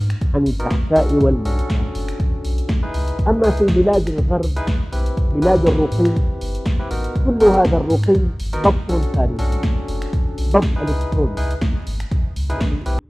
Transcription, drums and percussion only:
0.10 finger snap, closed hi-hat
0.21 kick, closed hi-hat
0.46 open hi-hat
0.60 closed hi-hat
0.70 kick, snare, closed hi-hat
0.96 open hi-hat
1.09 closed hi-hat
1.21 kick, closed hi-hat
1.45 open hi-hat
1.59 closed hi-hat
1.70 kick, snare, closed hi-hat
1.95 open hi-hat
2.08 finger snap, closed hi-hat
2.20 kick, closed hi-hat
2.44 open hi-hat
2.58 closed hi-hat
2.69 kick, snare, closed hi-hat
2.94 open hi-hat
3.08 closed hi-hat
3.19 kick, closed hi-hat
3.44 open hi-hat
3.57 closed hi-hat
3.68 kick, snare, closed hi-hat
3.93 open hi-hat
4.07 finger snap, closed hi-hat
4.18 kick, closed hi-hat
4.43 open hi-hat
4.56 closed hi-hat
4.67 kick, snare, closed hi-hat
4.93 open hi-hat
5.06 closed hi-hat
5.17 kick, closed hi-hat
5.42 open hi-hat
5.56 kick, open hi-hat
5.66 kick, snare, closed hi-hat
5.92 open hi-hat
6.05 finger snap, closed hi-hat
6.16 kick, closed hi-hat
6.41 open hi-hat
6.55 closed hi-hat
6.66 kick, snare, closed hi-hat
6.91 open hi-hat
7.04 closed hi-hat
7.16 kick, closed hi-hat
7.40 open hi-hat
7.54 closed hi-hat
7.65 kick, snare, closed hi-hat
7.90 open hi-hat
8.03 finger snap, closed hi-hat
8.15 kick, closed hi-hat
8.40 open hi-hat
8.53 closed hi-hat
8.64 kick, snare, closed hi-hat
8.89 open hi-hat
9.03 closed hi-hat
9.14 kick, closed hi-hat
9.39 open hi-hat
9.52 closed hi-hat
9.63 kick, snare, closed hi-hat
9.88 open hi-hat
10.02 finger snap, closed hi-hat
10.13 kick, closed hi-hat
10.38 open hi-hat
10.51 closed hi-hat
10.62 kick, snare, closed hi-hat
10.87 open hi-hat
11.01 closed hi-hat
11.12 kick, closed hi-hat
11.37 open hi-hat
11.51 closed hi-hat
11.61 kick, snare, closed hi-hat
11.87 open hi-hat
12.00 finger snap, closed hi-hat
12.11 kick, closed hi-hat
12.36 open hi-hat
12.50 closed hi-hat
12.61 kick, snare, closed hi-hat
12.86 open hi-hat

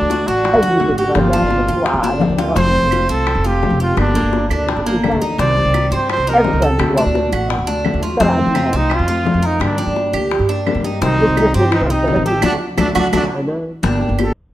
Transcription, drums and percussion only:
0.10 high bongo
0.28 high bongo
0.45 high bongo
0.63 high bongo
0.80 high bongo, low bongo
1.15 high bongo
1.33 high bongo
1.50 high bongo
1.68 high bongo
1.86 high bongo
2.03 high bongo
2.21 low bongo
2.38 low bongo
2.56 high bongo
2.75 high bongo
2.91 high bongo, claves
3.10 high bongo
3.27 high bongo, claves
3.45 high bongo
3.63 high bongo, low bongo
3.97 high bongo, claves
4.16 high bongo
4.33 high bongo
4.50 high bongo, claves
4.69 high bongo
4.86 high bongo
5.04 high bongo, low bongo, claves
5.39 high bongo
5.57 high bongo
5.74 high bongo, claves
5.92 high bongo
6.10 high bongo, claves
6.27 high bongo
6.44 high bongo, low bongo
6.80 high bongo, claves
6.98 high bongo
7.15 high bongo
7.33 high bongo, claves
7.50 high bongo
7.67 high bongo
7.85 high bongo, low bongo, claves
8.21 high bongo
8.39 high bongo
8.55 high bongo, claves
8.74 high bongo
8.90 high bongo, claves
9.10 high bongo
9.26 high bongo, low bongo
9.61 high bongo, claves
9.79 high bongo
9.96 high bongo
10.14 high bongo, claves
10.31 high bongo
10.49 high bongo
10.67 high bongo, low bongo, claves
11.02 high bongo
11.20 high bongo
11.37 high bongo, claves
11.55 high bongo
11.72 high bongo, claves
11.90 high bongo
12.08 high bongo, low bongo
12.42 high bongo, claves
12.78 high bongo, claves
12.95 high bongo, claves
13.13 high bongo, claves
13.84 high bongo
14.01 high bongo
14.19 high bongo, claves

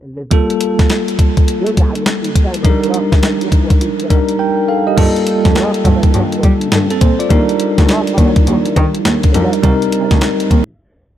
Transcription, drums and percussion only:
0.31 kick, closed hi-hat
0.50 closed hi-hat
0.61 closed hi-hat
0.79 kick, snare, closed hi-hat
0.90 snare, closed hi-hat
1.08 closed hi-hat
1.19 kick, closed hi-hat
1.37 kick, closed hi-hat
1.48 closed hi-hat
1.67 closed hi-hat
1.77 kick, closed hi-hat
1.95 closed hi-hat
2.06 snare, closed hi-hat
2.24 closed hi-hat
2.35 kick, closed hi-hat
2.54 closed hi-hat
2.65 kick, closed hi-hat
2.84 closed hi-hat
2.94 closed hi-hat
3.12 kick, snare, closed hi-hat
3.23 snare, closed hi-hat
3.41 closed hi-hat
3.52 kick, closed hi-hat
3.70 kick, closed hi-hat
3.81 closed hi-hat
4.00 closed hi-hat
4.10 kick, closed hi-hat
4.29 closed hi-hat
4.98 kick, closed hi-hat, crash
5.16 closed hi-hat
5.27 closed hi-hat
5.45 kick, snare, closed hi-hat
5.55 snare, closed hi-hat
5.74 closed hi-hat
5.85 kick, closed hi-hat
6.03 kick, closed hi-hat
6.14 closed hi-hat
6.32 closed hi-hat
6.43 kick, closed hi-hat
6.61 closed hi-hat
6.72 snare, closed hi-hat
6.90 closed hi-hat
7.01 kick, closed hi-hat
7.20 closed hi-hat
7.30 kick, closed hi-hat
7.49 closed hi-hat
7.60 closed hi-hat
7.78 kick, snare, closed hi-hat
7.89 snare, closed hi-hat
8.07 closed hi-hat
8.18 kick, closed hi-hat
8.36 kick, closed hi-hat
8.47 closed hi-hat
8.65 closed hi-hat
8.76 kick, closed hi-hat
8.95 closed hi-hat
9.05 snare, closed hi-hat
9.23 kick, closed hi-hat
9.34 closed hi-hat
9.53 closed hi-hat
9.63 kick, closed hi-hat
9.82 closed hi-hat
9.92 closed hi-hat
10.11 kick, snare, closed hi-hat
10.21 snare, closed hi-hat
10.40 closed hi-hat
10.51 kick, closed hi-hat

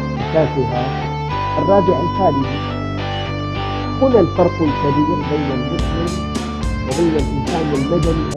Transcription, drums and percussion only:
5.79 kick, closed hi-hat
6.07 closed hi-hat
6.35 snare, closed hi-hat
6.63 kick, closed hi-hat
6.91 closed hi-hat
7.19 kick, closed hi-hat
7.47 snare, closed hi-hat
7.75 closed hi-hat
8.03 kick, closed hi-hat

